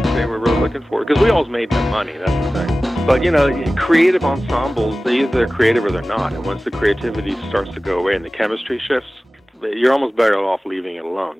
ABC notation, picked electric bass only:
X:1
M:4/4
L:1/16
Q:1/4=107
K:Dbmix
V:1 name="Picked electric bass" clef=bass
D,,2 z D,,2 z3 D,,2 z2 D,,2 z2 | D,,3 D,, z F,, z _F,, z2 =F,, z3 F,, C,, | z2 D,, z3 F,,2 A,, z D, z D,, z C,, z | D,,3 D,, z F,, z _F,, z2 =F,, z3 F,, C,, |
z2 D,, z3 F,,2 D, z D, D,, F,, D,, z D,, |]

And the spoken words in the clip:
They were really looking forward because we always made them money. That's the thing. But you know, creative ensembles, they either they're creative or they're not. And once the creativity starts to go away and the chemistry shifts, you're almost better off leaving it alone.